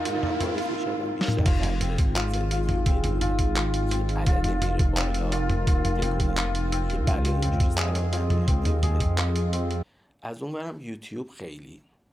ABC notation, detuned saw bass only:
X:1
M:4/4
L:1/16
Q:"Swing 16ths" 1/4=171
K:Fm
V:1 name="Detuned saw bass" clef=bass
z16 | F,,,6 A,,,8- A,,,2 | F,,,2 G,,,4 A,,,8- A,,,2 | E,,,2 F,,,4 F,,,8- F,,,2 |
E,,,2 F,,,4 F,,,8 E,,, D,, | D,,6 F,,8- F,,2 | D,,2 E,,4 F,,8- F,,2 |]